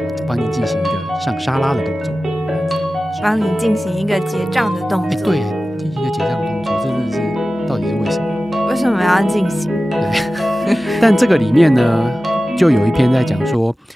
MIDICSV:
0, 0, Header, 1, 6, 480
1, 0, Start_track
1, 0, Tempo, 465116
1, 640, Time_signature, 4, 2, 24, 8
1, 13978, End_track
2, 0, Start_track
2, 0, Title_t, "Xylophone"
2, 0, Program_c, 0, 13
2, 880, Note_on_c, 0, 85, 83
2, 1192, Note_off_c, 0, 85, 0
2, 2798, Note_on_c, 0, 85, 90
2, 3111, Note_off_c, 0, 85, 0
2, 4723, Note_on_c, 0, 84, 75
2, 5033, Note_off_c, 0, 84, 0
2, 6396, Note_on_c, 0, 76, 73
2, 6710, Note_off_c, 0, 76, 0
2, 6880, Note_on_c, 0, 85, 81
2, 7192, Note_off_c, 0, 85, 0
2, 8320, Note_on_c, 0, 76, 82
2, 8632, Note_off_c, 0, 76, 0
2, 8799, Note_on_c, 0, 85, 73
2, 9112, Note_off_c, 0, 85, 0
2, 10232, Note_on_c, 0, 76, 86
2, 10549, Note_off_c, 0, 76, 0
2, 10713, Note_on_c, 0, 85, 82
2, 11030, Note_off_c, 0, 85, 0
2, 12158, Note_on_c, 0, 76, 81
2, 12471, Note_off_c, 0, 76, 0
2, 12640, Note_on_c, 0, 85, 85
2, 12952, Note_off_c, 0, 85, 0
2, 13978, End_track
3, 0, Start_track
3, 0, Title_t, "Grand piano"
3, 0, Program_c, 1, 0
3, 0, Note_on_c, 1, 73, 57
3, 232, Note_off_c, 1, 73, 0
3, 395, Note_on_c, 1, 69, 65
3, 650, Note_on_c, 1, 73, 89
3, 710, Note_off_c, 1, 69, 0
3, 956, Note_off_c, 1, 73, 0
3, 1125, Note_on_c, 1, 78, 78
3, 1434, Note_off_c, 1, 78, 0
3, 1606, Note_on_c, 1, 69, 77
3, 1838, Note_on_c, 1, 73, 63
3, 1914, Note_off_c, 1, 69, 0
3, 2151, Note_off_c, 1, 73, 0
3, 2314, Note_on_c, 1, 69, 65
3, 2566, Note_on_c, 1, 73, 79
3, 2630, Note_off_c, 1, 69, 0
3, 2874, Note_off_c, 1, 73, 0
3, 3038, Note_on_c, 1, 78, 77
3, 3351, Note_off_c, 1, 78, 0
3, 3526, Note_on_c, 1, 69, 73
3, 3754, Note_on_c, 1, 73, 57
3, 3834, Note_off_c, 1, 69, 0
3, 4070, Note_off_c, 1, 73, 0
3, 4237, Note_on_c, 1, 69, 61
3, 4470, Note_on_c, 1, 70, 75
3, 4551, Note_off_c, 1, 69, 0
3, 4788, Note_off_c, 1, 70, 0
3, 4961, Note_on_c, 1, 78, 62
3, 5272, Note_off_c, 1, 78, 0
3, 5445, Note_on_c, 1, 68, 65
3, 5691, Note_on_c, 1, 70, 47
3, 5754, Note_off_c, 1, 68, 0
3, 5996, Note_off_c, 1, 70, 0
3, 6169, Note_on_c, 1, 68, 50
3, 6400, Note_on_c, 1, 71, 81
3, 6475, Note_off_c, 1, 68, 0
3, 6712, Note_off_c, 1, 71, 0
3, 6886, Note_on_c, 1, 76, 69
3, 7194, Note_off_c, 1, 76, 0
3, 7359, Note_on_c, 1, 68, 68
3, 7597, Note_on_c, 1, 71, 64
3, 7672, Note_off_c, 1, 68, 0
3, 7911, Note_off_c, 1, 71, 0
3, 8078, Note_on_c, 1, 68, 59
3, 8326, Note_on_c, 1, 71, 83
3, 8391, Note_off_c, 1, 68, 0
3, 8634, Note_off_c, 1, 71, 0
3, 8801, Note_on_c, 1, 76, 63
3, 9112, Note_off_c, 1, 76, 0
3, 9290, Note_on_c, 1, 68, 76
3, 9528, Note_on_c, 1, 71, 54
3, 9595, Note_off_c, 1, 68, 0
3, 9835, Note_off_c, 1, 71, 0
3, 10004, Note_on_c, 1, 68, 68
3, 10251, Note_on_c, 1, 71, 83
3, 10314, Note_off_c, 1, 68, 0
3, 10556, Note_off_c, 1, 71, 0
3, 10727, Note_on_c, 1, 76, 76
3, 11035, Note_off_c, 1, 76, 0
3, 11209, Note_on_c, 1, 68, 75
3, 11460, Note_on_c, 1, 71, 70
3, 11515, Note_off_c, 1, 68, 0
3, 11759, Note_off_c, 1, 71, 0
3, 11917, Note_on_c, 1, 68, 62
3, 12162, Note_on_c, 1, 71, 85
3, 12231, Note_off_c, 1, 68, 0
3, 12473, Note_off_c, 1, 71, 0
3, 12641, Note_on_c, 1, 76, 77
3, 12952, Note_off_c, 1, 76, 0
3, 13112, Note_on_c, 1, 68, 78
3, 13352, Note_on_c, 1, 71, 62
3, 13429, Note_off_c, 1, 68, 0
3, 13669, Note_off_c, 1, 71, 0
3, 13830, Note_on_c, 1, 68, 82
3, 13978, Note_off_c, 1, 68, 0
3, 13978, End_track
4, 0, Start_track
4, 0, Title_t, "Clean electric guitar"
4, 0, Program_c, 2, 27
4, 0, Note_on_c, 2, 63, 70
4, 231, Note_off_c, 2, 63, 0
4, 393, Note_on_c, 2, 66, 90
4, 635, Note_on_c, 2, 64, 72
4, 710, Note_off_c, 2, 66, 0
4, 875, Note_on_c, 2, 73, 86
4, 950, Note_off_c, 2, 64, 0
4, 1190, Note_off_c, 2, 73, 0
4, 1352, Note_on_c, 2, 63, 64
4, 1598, Note_on_c, 2, 64, 85
4, 1669, Note_off_c, 2, 63, 0
4, 1836, Note_on_c, 2, 63, 80
4, 1911, Note_off_c, 2, 64, 0
4, 2151, Note_off_c, 2, 63, 0
4, 2317, Note_on_c, 2, 66, 98
4, 2561, Note_on_c, 2, 64, 67
4, 2631, Note_off_c, 2, 66, 0
4, 2796, Note_on_c, 2, 73, 78
4, 2872, Note_off_c, 2, 64, 0
4, 3111, Note_off_c, 2, 73, 0
4, 3282, Note_on_c, 2, 63, 65
4, 3521, Note_on_c, 2, 64, 75
4, 3593, Note_off_c, 2, 63, 0
4, 3761, Note_on_c, 2, 63, 60
4, 3833, Note_off_c, 2, 64, 0
4, 4073, Note_off_c, 2, 63, 0
4, 4242, Note_on_c, 2, 66, 80
4, 4469, Note_off_c, 2, 66, 0
4, 4481, Note_on_c, 2, 66, 54
4, 4715, Note_on_c, 2, 72, 71
4, 4792, Note_off_c, 2, 66, 0
4, 5030, Note_off_c, 2, 72, 0
4, 5199, Note_on_c, 2, 63, 57
4, 5437, Note_on_c, 2, 66, 66
4, 5512, Note_off_c, 2, 63, 0
4, 5681, Note_on_c, 2, 63, 58
4, 5751, Note_off_c, 2, 66, 0
4, 5992, Note_off_c, 2, 63, 0
4, 6156, Note_on_c, 2, 68, 72
4, 6382, Note_off_c, 2, 68, 0
4, 6395, Note_on_c, 2, 68, 83
4, 6633, Note_on_c, 2, 64, 71
4, 6710, Note_off_c, 2, 68, 0
4, 6874, Note_on_c, 2, 73, 79
4, 6949, Note_off_c, 2, 64, 0
4, 7114, Note_on_c, 2, 64, 71
4, 7190, Note_off_c, 2, 73, 0
4, 7352, Note_on_c, 2, 63, 70
4, 7430, Note_off_c, 2, 64, 0
4, 7594, Note_on_c, 2, 64, 88
4, 7669, Note_off_c, 2, 63, 0
4, 7836, Note_on_c, 2, 63, 62
4, 7910, Note_off_c, 2, 64, 0
4, 8075, Note_on_c, 2, 61, 70
4, 8151, Note_off_c, 2, 63, 0
4, 8312, Note_on_c, 2, 68, 76
4, 8390, Note_off_c, 2, 61, 0
4, 8558, Note_on_c, 2, 64, 70
4, 8629, Note_off_c, 2, 68, 0
4, 8794, Note_on_c, 2, 73, 89
4, 8871, Note_off_c, 2, 64, 0
4, 9038, Note_on_c, 2, 64, 64
4, 9110, Note_off_c, 2, 73, 0
4, 9277, Note_on_c, 2, 63, 72
4, 9351, Note_off_c, 2, 64, 0
4, 9515, Note_on_c, 2, 64, 93
4, 9591, Note_off_c, 2, 63, 0
4, 9754, Note_on_c, 2, 63, 61
4, 9830, Note_off_c, 2, 64, 0
4, 9991, Note_on_c, 2, 61, 78
4, 10070, Note_off_c, 2, 63, 0
4, 10232, Note_on_c, 2, 68, 93
4, 10309, Note_off_c, 2, 61, 0
4, 10473, Note_on_c, 2, 64, 68
4, 10549, Note_off_c, 2, 68, 0
4, 10713, Note_on_c, 2, 73, 88
4, 10790, Note_off_c, 2, 64, 0
4, 10952, Note_on_c, 2, 64, 66
4, 11030, Note_off_c, 2, 73, 0
4, 11190, Note_on_c, 2, 63, 64
4, 11269, Note_off_c, 2, 64, 0
4, 11428, Note_on_c, 2, 64, 102
4, 11509, Note_off_c, 2, 63, 0
4, 11670, Note_on_c, 2, 63, 74
4, 11748, Note_off_c, 2, 64, 0
4, 11911, Note_on_c, 2, 61, 89
4, 11989, Note_off_c, 2, 63, 0
4, 12150, Note_on_c, 2, 68, 86
4, 12229, Note_off_c, 2, 61, 0
4, 12392, Note_on_c, 2, 64, 72
4, 12469, Note_off_c, 2, 68, 0
4, 12632, Note_on_c, 2, 73, 85
4, 12709, Note_off_c, 2, 64, 0
4, 12875, Note_on_c, 2, 64, 79
4, 12949, Note_off_c, 2, 73, 0
4, 13112, Note_on_c, 2, 63, 74
4, 13190, Note_off_c, 2, 64, 0
4, 13355, Note_on_c, 2, 64, 97
4, 13429, Note_off_c, 2, 63, 0
4, 13588, Note_on_c, 2, 63, 69
4, 13670, Note_off_c, 2, 64, 0
4, 13833, Note_on_c, 2, 61, 83
4, 13908, Note_off_c, 2, 63, 0
4, 13978, Note_off_c, 2, 61, 0
4, 13978, End_track
5, 0, Start_track
5, 0, Title_t, "Marimba"
5, 0, Program_c, 3, 12
5, 157, Note_on_c, 3, 51, 77
5, 471, Note_off_c, 3, 51, 0
5, 645, Note_on_c, 3, 52, 79
5, 954, Note_off_c, 3, 52, 0
5, 1600, Note_on_c, 3, 52, 66
5, 1912, Note_off_c, 3, 52, 0
5, 2078, Note_on_c, 3, 51, 98
5, 2391, Note_off_c, 3, 51, 0
5, 2558, Note_on_c, 3, 52, 78
5, 2871, Note_off_c, 3, 52, 0
5, 3514, Note_on_c, 3, 52, 66
5, 3830, Note_off_c, 3, 52, 0
5, 3993, Note_on_c, 3, 51, 76
5, 4310, Note_off_c, 3, 51, 0
5, 4479, Note_on_c, 3, 54, 67
5, 4792, Note_off_c, 3, 54, 0
5, 5442, Note_on_c, 3, 54, 52
5, 5753, Note_off_c, 3, 54, 0
5, 5923, Note_on_c, 3, 51, 67
5, 6233, Note_off_c, 3, 51, 0
5, 6395, Note_on_c, 3, 52, 73
5, 6710, Note_off_c, 3, 52, 0
5, 7113, Note_on_c, 3, 59, 82
5, 7352, Note_on_c, 3, 52, 62
5, 7430, Note_off_c, 3, 59, 0
5, 7669, Note_off_c, 3, 52, 0
5, 7830, Note_on_c, 3, 51, 81
5, 8148, Note_off_c, 3, 51, 0
5, 8316, Note_on_c, 3, 52, 78
5, 8631, Note_off_c, 3, 52, 0
5, 9035, Note_on_c, 3, 59, 81
5, 9278, Note_on_c, 3, 52, 72
5, 9350, Note_off_c, 3, 59, 0
5, 9592, Note_off_c, 3, 52, 0
5, 9757, Note_on_c, 3, 51, 92
5, 10071, Note_off_c, 3, 51, 0
5, 10235, Note_on_c, 3, 52, 78
5, 10550, Note_off_c, 3, 52, 0
5, 10949, Note_on_c, 3, 59, 78
5, 11194, Note_on_c, 3, 52, 71
5, 11268, Note_off_c, 3, 59, 0
5, 11510, Note_off_c, 3, 52, 0
5, 11667, Note_on_c, 3, 51, 89
5, 11987, Note_off_c, 3, 51, 0
5, 12156, Note_on_c, 3, 52, 73
5, 12470, Note_off_c, 3, 52, 0
5, 12880, Note_on_c, 3, 59, 83
5, 13118, Note_on_c, 3, 52, 73
5, 13192, Note_off_c, 3, 59, 0
5, 13431, Note_off_c, 3, 52, 0
5, 13599, Note_on_c, 3, 51, 102
5, 13912, Note_off_c, 3, 51, 0
5, 13978, End_track
6, 0, Start_track
6, 0, Title_t, "Bass clarinet"
6, 0, Program_c, 4, 71
6, 0, Note_on_c, 4, 42, 60
6, 4342, Note_off_c, 4, 42, 0
6, 4478, Note_on_c, 4, 44, 66
6, 6262, Note_off_c, 4, 44, 0
6, 6402, Note_on_c, 4, 37, 75
6, 13944, Note_off_c, 4, 37, 0
6, 13978, End_track
0, 0, End_of_file